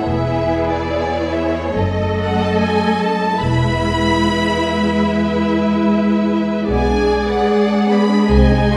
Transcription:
0.05 double bass section E1, cello section E2, viola section B3 E4, violin section G#4 B4 E5
0.69 violin section D5
0.92 violin section C#5
1.34 violin section E5
1.55 violin section C#5
1.75 double bass section F#1, cello section F#2, viola section A3 A4, violin section A4 D#5
2.20 violin section F#5
2.41 violin section A5
2.61 violin section G#5
3.00 violin section A5
3.40 double bass section E1, cello section E2, viola section G#3 E4, violin section B4 E5 B5
6.68 double bass section B1, cello section B2, viola section G#3 G#4, violin section B3 D5 G#5
6.89 violin section D4
7.09 violin section G#4
7.29 violin section B4 F#5
7.50 violin section G#4
7.69 violin section D4
7.89 violin section B3 B5
8.09 violin section D4
8.30 double bass section C2, cello section C3, violin section C4 D#5 G#5
8.51 violin section D#4
8.72 violin section F#4

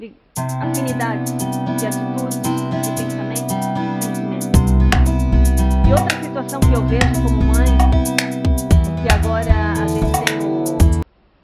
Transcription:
0.36 twelve-string acoustic guitar C3 E4, shaker
0.49 shaker
0.62 twelve-string acoustic guitar B3 D4 E4
0.74 shaker
0.88 twelve-string acoustic guitar B3, shaker
1.01 shaker
1.27 shaker
1.39 twelve-string acoustic guitar G3, shaker
1.53 shaker
1.66 twelve-string acoustic guitar B3 D4 E4
1.79 shaker
1.92 shaker
2.18 shaker
2.31 shaker
2.44 twelve-string acoustic guitar C3 E4, shaker
2.58 shaker
2.71 twelve-string acoustic guitar B3 D4 E4
2.84 shaker
2.97 twelve-string acoustic guitar B3, shaker
3.10 shaker
3.36 shaker
3.49 twelve-string acoustic guitar G3, shaker
3.62 shaker
3.75 twelve-string acoustic guitar B3 D4 E4
4.02 shaker
4.15 shaker
4.41 shaker
4.54 upright bass C2, twelve-string acoustic guitar C3, kick, shaker
4.67 shaker
4.80 twelve-string acoustic guitar B3
4.92 upright bass C2, finger snap, kick, low woodblock
5.06 twelve-string acoustic guitar E4, shaker
5.19 shaker
5.32 upright bass C2, twelve-string acoustic guitar B3
5.45 shaker
5.57 twelve-string acoustic guitar G3, shaker
5.71 shaker
5.84 upright bass G1, twelve-string acoustic guitar E4
5.97 low woodblock, shaker
6.10 finger snap, shaker
6.23 shaker
6.49 shaker
6.62 upright bass C2, twelve-string acoustic guitar C3, kick, shaker
6.75 shaker
6.88 twelve-string acoustic guitar B3
7.01 upright bass C2, finger snap, kick, low woodblock
7.14 twelve-string acoustic guitar E4, shaker
7.28 shaker
7.40 upright bass C2, twelve-string acoustic guitar B3
7.54 shaker
7.66 twelve-string acoustic guitar G3, shaker
7.80 low woodblock, shaker
7.92 twelve-string acoustic guitar E4, kick
8.05 shaker
8.18 finger snap, shaker
8.32 shaker
8.45 kick
8.58 shaker
8.71 upright bass E2, twelve-string acoustic guitar E3, kick, shaker
8.84 shaker
8.97 twelve-string acoustic guitar B3
9.10 upright bass E2, finger snap, kick, low woodblock, shaker
9.23 twelve-string acoustic guitar E4, shaker
9.43 shaker
9.49 upright bass E2, twelve-string acoustic guitar B3
9.75 twelve-string acoustic guitar D3, shaker
9.88 shaker
9.91 shaker
9.98 shaker
10.01 upright bass D2, twelve-string acoustic guitar E4, shaker
10.05 shaker
10.08 shaker
10.11 low woodblock, shaker
10.14 shaker
10.27 finger snap, shaker
10.41 shaker
10.66 shaker
10.80 upright bass E2, twelve-string acoustic guitar E3, kick, shaker
10.92 shaker

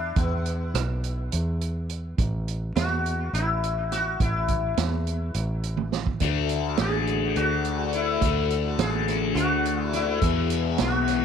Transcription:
Already playing: fingered electric bass E2, sitar D4
0.16 fingered electric bass E2, sitar B3, kick, closed hi-hat
0.46 closed hi-hat
0.74 fingered electric bass B1, cross-stick, closed hi-hat
1.04 closed hi-hat
1.32 fingered electric bass E2, closed hi-hat
1.61 closed hi-hat
1.90 closed hi-hat
2.18 fingered electric bass A1, kick, closed hi-hat
2.48 closed hi-hat
2.76 fingered electric bass E2, sitar F#4, snare, closed hi-hat
3.06 closed hi-hat
3.33 fingered electric bass A1, sitar E4, closed hi-hat
3.64 closed hi-hat
3.92 sitar F#4, snare, closed hi-hat
4.20 fingered electric bass A1, sitar E4, kick, closed hi-hat
4.48 kick, closed hi-hat
4.77 fingered electric bass E2, snare, closed hi-hat
5.07 closed hi-hat
5.34 fingered electric bass A1, closed hi-hat
5.63 closed hi-hat
5.77 high tom
5.92 snare
6.07 kick
6.20 fingered electric bass D2, distorted electric guitar D3 A3, tonewheel organ A3 F#4 D5 F#5, kick, closed hi-hat
6.25 distorted electric guitar D4
6.49 closed hi-hat
6.77 fingered electric bass A1, sitar G#4, snare, closed hi-hat
7.07 closed hi-hat
7.36 fingered electric bass D2, sitar F#4, closed hi-hat
7.65 closed hi-hat
7.93 sitar E4, closed hi-hat
8.21 fingered electric bass D2, distorted electric guitar D3 A3 D4, kick, closed hi-hat
8.50 closed hi-hat
8.78 fingered electric bass A1, sitar G#4, snare, closed hi-hat
9.08 snare, closed hi-hat
9.35 fingered electric bass D2, sitar F#4, closed hi-hat
9.65 closed hi-hat
9.82 sitar E4
9.93 sitar E4, snare, closed hi-hat
10.02 sitar F#4
10.06 sitar E4
10.22 fingered electric bass E2, distorted electric guitar E2 B2 E3, tonewheel organ G#4 B4 E5 G#5, kick, closed hi-hat
10.50 closed hi-hat
10.78 fingered electric bass B1, sitar F#4, snare, closed hi-hat
11.07 snare, closed hi-hat

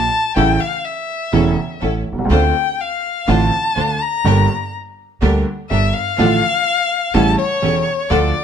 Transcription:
Already playing: violin A5
0.36 upright bass A1, upright piano A1 A2 C#3 E3 A3 E4, string section C#4 E4 A4, violin G5
0.60 violin F5
0.85 violin E5
1.32 upright piano E1 E2 C#3 E3 A3 E4, upright bass E1, string section C#4 E4 A4
1.81 upright bass A1, upright piano A1 A2, string section C#4 E4 A4
2.12 upright bass B1, upright piano B1
2.18 upright bass C2, upright piano C2
2.24 upright bass C#2, upright piano C#2
2.30 upright bass D2, upright piano D2 D3 A3 C4 F4, string section D4 F4 C5, violin G5
2.81 violin F5
3.27 upright bass A1, upright piano A1 A2 D3 A3 C4 F4, string section D4 F4 C5, violin A5
3.76 upright bass D2, upright piano D2 D3, string section D4 F4 C5
4.02 violin A#5
4.25 upright bass G1, upright piano G1 G2 D3 G3 A#3 G4, string section D4 G4 A#4
5.22 upright bass D2, upright piano D2 D3 G3 A#3 G4, string section D4 G4 A#4
5.69 upright bass G1, upright piano G1 G2, string section D4 G4 A#4, violin E5
5.94 violin F5
6.18 upright bass A1, upright piano A1 A2 D3 F3 A3 F4, string section D4 F4 A4
7.14 upright bass A1, upright piano A1 A2 C#3 G3 A3 E4, string section C#4 G4 A4, violin A5
7.38 violin C#5
7.62 upright bass E1, upright piano E1 E2, string section C#4 G4 A4
8.10 upright bass D2, upright piano D2 D3 F3 A3 F4, string section D4 F4 A4, violin D5

